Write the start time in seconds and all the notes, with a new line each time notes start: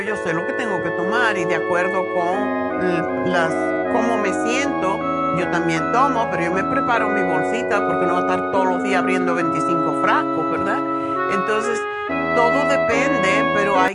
0.06 A2 F#4 B4 A5 C#6
0.24 A5
0.44 A5
0.62 A5
0.82 A4 A5
1.00 A5
1.18 A5
1.38 A5
1.56 C#5 A5
1.77 A5
1.95 A5
2.13 A5
2.32 F#2 C4 D#5 G#5 C6
2.70 D#4 C5 F#5 D#6
3.08 C4 G#5 C6
3.46 D#4 E5 F#5 D#6
3.84 C4 D#5 G#5 C6
4.23 D#4 F#5 D#6
4.62 E2 E4 C#5 G#5 C#6
5.01 C#4 E5 E6
5.38 E4 B4 G#5 C#6
5.76 C#4 E5 E6
6.14 E4 C#5 G#5 C#6
6.52 C#4 E5 E6
6.92 F#2 C#4 B4 F#5 D#6
7.70 C#4 A4 F#5 D#6
8.53 G#2 C4 G#4 F#5 D#6
8.61 A4
8.70 G#4
8.78 A4
8.87 G#4
8.96 A4
9.04 G#4
9.38 C#3 C#4 E4 E5 E6
11.15 F#4
11.61 G#4
12.08 E2 C#4 E5 G#5
12.51 C#4 G#5
12.92 E2 C#4 C#5 G#5
13.33 C#4 G#5
13.74 E2 C#4 B4 G#5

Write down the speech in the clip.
yo sé lo que tengo que tomar y de acuerdo con las cómo me siento, yo también tomo, pero yo me preparo mi bolsita porque no voy a estar todos los días abriendo 25 frascos, ¿verdad? Entonces, todo depende, pero hay